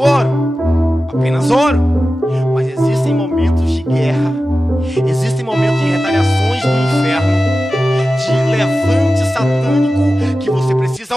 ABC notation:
X:1
M:5/4
L:1/8
Q:1/4=110
K:C
V:1 name="Violin"
z8 z2 | z8 z2 | e2 g2 f2 e2 d e- | e6- e z3 |]
V:2 name="Grand piano"
E D E2 C D2 C G2 | E D E2 C D2 C G2 | E D E2 C D2 C G2 | E D E2 C D2 C G2 |]
V:3 name="Bass clarinet" clef=bass
C,2 E,,2 C,2 E,,2 C,2 | C,2 E,,2 C,2 E,,2 C,2 | C,2 G,,2 C,2 G,,2 C,2 | C,2 G,,2 C,2 G,,2 C,2 |]